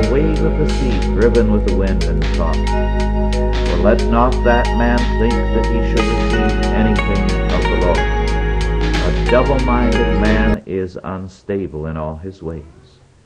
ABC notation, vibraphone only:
X:1
M:4/4
L:1/16
Q:"Swing 16ths" 1/4=91
K:G#m
V:1 name="Vibraphone"
[G,FB]16 | [G,Fd]16 | [G,EAc]16 | z8 z3 [G,EAc]2 [G,EAc]2 [G,EAd] |]